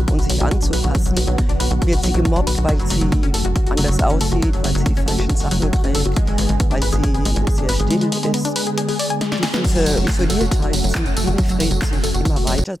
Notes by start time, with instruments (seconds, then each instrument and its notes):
Already playing: analog synth pad D3 F#3 B3 F#4
0.08 synth arpeggio sound F#4, kick, closed hi-hat
0.19 analog synth bass B1, synth arpeggio sound F#4, closed hi-hat
0.29 analog synth bass B1, synth arpeggio sound F#3, open hi-hat
0.40 analog synth bass B1, synth arpeggio sound F#3, closed hi-hat
0.51 synth arpeggio sound F#4, kick, closed hi-hat
0.62 analog synth bass B1, synth arpeggio sound D4, closed hi-hat
0.73 analog synth bass B1, synth arpeggio sound B4, open hi-hat
0.84 analog synth bass B1, synth arpeggio sound F#4, closed hi-hat
0.95 synth arpeggio sound F#3, kick, closed hi-hat
1.06 analog synth bass B1, synth arpeggio sound F#3, closed hi-hat
1.16 analog synth bass B1, synth arpeggio sound F#3, open hi-hat
1.27 analog synth bass B1, synth arpeggio sound F#3, closed hi-hat
1.38 synth arpeggio sound B3, kick, closed hi-hat
1.49 analog synth bass B1, synth arpeggio sound D4, closed hi-hat
1.60 analog synth bass B1, synth arpeggio sound B4, open hi-hat
1.71 analog synth bass B1, synth arpeggio sound F#4, closed hi-hat
1.82 synth arpeggio sound F#4, kick, closed hi-hat
1.92 analog synth bass B1, synth arpeggio sound F#4, open hi-hat
2.03 analog synth bass B1, synth arpeggio sound F#3, open hi-hat
2.14 analog synth bass B1, synth arpeggio sound F#3, closed hi-hat
2.25 synth arpeggio sound F#4, kick, closed hi-hat
2.36 analog synth bass B1, synth arpeggio sound D4, closed hi-hat
2.47 analog synth bass B1, synth arpeggio sound B4, open hi-hat
2.58 analog synth bass B1, synth arpeggio sound F#4, closed hi-hat
2.69 analog synth pad C#3 A3, synth arpeggio sound F#3, kick, closed hi-hat
2.79 analog synth bass F#1, synth arpeggio sound F#3, closed hi-hat
2.90 analog synth bass F#1, synth arpeggio sound F#3, open hi-hat
3.01 analog synth bass F#1, synth arpeggio sound F#3, closed hi-hat
3.12 synth arpeggio sound A3, kick, closed hi-hat
3.23 analog synth bass F#1, synth arpeggio sound C#4, closed hi-hat
3.34 analog synth bass F#1, synth arpeggio sound A4, open hi-hat
3.45 analog synth bass F#1, synth arpeggio sound F#4, closed hi-hat
3.56 synth arpeggio sound F#4, kick, closed hi-hat
3.66 analog synth bass F#1, synth arpeggio sound F#4, closed hi-hat
3.77 analog synth bass F#1, synth arpeggio sound F#3, open hi-hat
3.88 analog synth bass F#1, synth arpeggio sound F#3, closed hi-hat
3.99 synth arpeggio sound F#4, kick, closed hi-hat
4.10 analog synth bass F#1, synth arpeggio sound C#4, closed hi-hat
4.21 analog synth bass F#1, synth arpeggio sound A4, open hi-hat
4.32 analog synth bass F#1, synth arpeggio sound F#4, closed hi-hat
4.42 synth arpeggio sound F#3, kick, closed hi-hat
4.53 analog synth bass F#1, synth arpeggio sound F#3, closed hi-hat
4.64 analog synth bass F#1, synth arpeggio sound F#3, open hi-hat
4.75 analog synth bass F#1, synth arpeggio sound F#3, closed hi-hat
4.86 synth arpeggio sound A3, kick, closed hi-hat
4.97 analog synth bass F#1, synth arpeggio sound C#4, closed hi-hat
5.08 analog synth bass F#1, synth arpeggio sound A4, open hi-hat
5.19 analog synth bass F#1, synth arpeggio sound F#4, closed hi-hat
5.29 synth arpeggio sound F#4, kick, closed hi-hat
5.40 analog synth bass F#1, synth arpeggio sound F#4, open hi-hat
5.51 analog synth bass F#1, synth arpeggio sound F#3, open hi-hat
5.62 analog synth bass F#1, synth arpeggio sound F#3, closed hi-hat
5.73 synth arpeggio sound F#4, kick, closed hi-hat
5.84 analog synth bass F#1, synth arpeggio sound C#4, closed hi-hat
5.95 analog synth bass F#1, synth arpeggio sound A4, open hi-hat
6.06 analog synth bass F#1, synth arpeggio sound F#4, closed hi-hat
6.16 analog synth pad D3 G#3 B3 G#4, synth arpeggio sound G#3, kick, closed hi-hat
6.27 analog synth bass G#1, synth arpeggio sound G#3, closed hi-hat
6.38 analog synth bass G#1, synth arpeggio sound G#3, open hi-hat
6.49 analog synth bass G#1, synth arpeggio sound G#3, closed hi-hat
6.60 synth arpeggio sound B3, kick, closed hi-hat
6.71 analog synth bass G#1, synth arpeggio sound D4, closed hi-hat
6.82 analog synth bass G#1, synth arpeggio sound B4, open hi-hat
6.93 analog synth bass G#1, synth arpeggio sound G#4, closed hi-hat
7.03 synth arpeggio sound G#4, kick, closed hi-hat
7.14 analog synth bass G#1, synth arpeggio sound G#4, closed hi-hat
7.25 analog synth bass G#1, synth arpeggio sound G#3, open hi-hat
7.36 analog synth bass G#1, synth arpeggio sound G#3, closed hi-hat
7.47 synth arpeggio sound G#4, kick, closed hi-hat
7.58 analog synth bass G#1, synth arpeggio sound D4, closed hi-hat
7.69 analog synth bass G#1, synth arpeggio sound B4, open hi-hat
7.80 analog synth bass G#1, synth arpeggio sound G#4, closed hi-hat
7.90 synth arpeggio sound G#3, closed hi-hat
8.01 synth arpeggio sound G#3, closed hi-hat
8.12 synth arpeggio sound G#3, open hi-hat
8.23 synth arpeggio sound G#3, closed hi-hat
8.34 synth arpeggio sound B3, closed hi-hat
8.45 synth arpeggio sound D4, closed hi-hat
8.56 synth arpeggio sound B4, open hi-hat
8.67 synth arpeggio sound G#4, closed hi-hat
8.78 synth arpeggio sound G#4, closed hi-hat
8.88 synth arpeggio sound G#4, open hi-hat
8.99 synth arpeggio sound D5, open hi-hat
9.10 synth arpeggio sound G#5, closed hi-hat
9.21 synth arpeggio sound G#3, snare, closed hi-hat
9.32 synth arpeggio sound D5, snare, closed hi-hat
9.43 synth arpeggio sound G#5, snare, open hi-hat
9.54 synth arpeggio sound B4, snare, closed hi-hat
9.64 analog synth pad C#3 F#3 A3 F#4, synth arpeggio sound F#3, kick, closed hi-hat, crash, tambourine
9.75 analog synth bass F#1, synth arpeggio sound F#3, closed hi-hat, tambourine
9.86 analog synth bass F#1, synth arpeggio sound F#3, open hi-hat, tambourine
9.97 analog synth bass F#1, synth arpeggio sound F#3, closed hi-hat, tambourine
10.08 synth arpeggio sound A3, kick, clap, closed hi-hat, tambourine
10.19 analog synth bass F#1, synth arpeggio sound C#4, closed hi-hat, tambourine
10.30 analog synth bass F#1, synth arpeggio sound A4, open hi-hat, tambourine
10.40 analog synth bass F#1, synth arpeggio sound F#4, closed hi-hat, tambourine
10.51 synth arpeggio sound F#4, kick, closed hi-hat, tambourine
10.62 analog synth bass F#1, synth arpeggio sound F#4, closed hi-hat
10.73 analog synth bass F#1, synth arpeggio sound F#3, open hi-hat, tambourine
10.84 analog synth bass F#1, synth arpeggio sound F#3, closed hi-hat, tambourine
10.95 synth arpeggio sound F#4, kick, clap, closed hi-hat, tambourine
11.06 analog synth bass F#1, synth arpeggio sound C#4, closed hi-hat, tambourine
11.17 analog synth bass F#1, synth arpeggio sound A4, open hi-hat, tambourine
11.27 analog synth bass F#1, synth arpeggio sound F#4, closed hi-hat, tambourine
11.38 synth arpeggio sound F#3, kick, closed hi-hat, tambourine
11.49 analog synth bass F#1, synth arpeggio sound F#3, closed hi-hat, tambourine
11.60 analog synth bass F#1, synth arpeggio sound F#3, open hi-hat, tambourine
11.71 analog synth bass F#1, synth arpeggio sound F#3, closed hi-hat, tambourine
11.82 synth arpeggio sound A3, kick, clap, closed hi-hat, tambourine
11.93 analog synth bass F#1, synth arpeggio sound C#4, closed hi-hat, tambourine
12.03 analog synth bass F#1, synth arpeggio sound A4, open hi-hat, tambourine
12.14 analog synth bass F#1, synth arpeggio sound F#4, closed hi-hat, tambourine
12.25 synth arpeggio sound F#4, kick, closed hi-hat, tambourine
12.36 analog synth bass F#1, synth arpeggio sound F#4, open hi-hat
12.47 analog synth bass F#1, synth arpeggio sound F#3, open hi-hat, tambourine
12.58 analog synth bass F#1, synth arpeggio sound F#3, closed hi-hat, tambourine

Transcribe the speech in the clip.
und sich anzupassen, wird sie gemobbt, weil sie anders aussieht, weil sie die falschen Sachen trägt, weil sie sehr still ist. Durch diese Isoliertheit zieht Winifred sich immer weiter